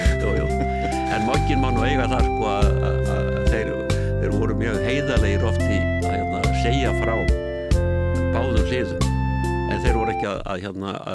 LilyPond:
<<
  \new Staff \with { instrumentName = "Recorder" } { \time 6/8 \key c \major \tempo 4. = 47 e''8 f''8 g''4. g''8 | c''2 r8 d''8~ | d''8 e''8 f''8 f''8 e''8 d''8 | c''4. a''4 g''8 | }
  \new Staff \with { instrumentName = "Upright piano" } { \time 6/8 \key c \major c8 g8 e'8 g8 c'8 g'8 | c8 g8 e'8 g8 c'8 g'8 | f8 c'8 a'8 c'8 f'8 a'8 | f8 c'8 a'8 c'8 f'8 a'8 | }
  \new Staff \with { instrumentName = "Fingered electric bass" } { \clef bass \time 6/8 \key c \major c,4. g,,4. | c,4. g,,4. | f,,4. c,4. | f,,4. c,4. | }
  \new DrumStaff \with { instrumentName = "Drums" } \drummode { \time 6/8 <hh bd>8 hh8 hh8 <hh ss>8 <hh ss>8 <hh bd>8 | <hh bd>8 hh8 <hh bd>8 <hh ss>8 hh8 hh8 | <hh bd>8 hh8 hh8 <hh ss>8 hh8 <hh bd>8 | <hh bd>8 hh8 <hh bd ss>8 <hh ss>8 hh8 <hh bd>8 | }
>>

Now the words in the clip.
jú, jú. en mokkin má nú eiga þar sko að þeir, þeir voru mjög heiðalegir oft í að hérna, segja frá báðum hliðum en þeir voru ekki að, að, hérna,